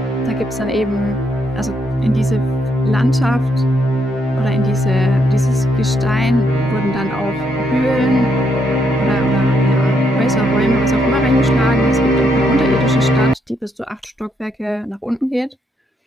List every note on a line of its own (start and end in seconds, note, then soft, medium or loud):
0.00 6.44 C2 medium
0.00 6.45 C3 medium
6.45 13.34 C2 medium
6.45 13.34 C3 medium
6.45 13.34 D#3 medium
7.44 13.34 C4 medium
7.95 13.34 G3 medium
10.31 13.34 G4 medium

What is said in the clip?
da gibt es dann eben, also in diese Landschaft oder in diese, dieses Gestein wurden dann auch Höhlen oder, oder ja, Häuser, Räume, was auch immer reingeschlagen. Es gibt auch eine unterirdische Stadt, die bis zu acht Stockwerke nach unten geht.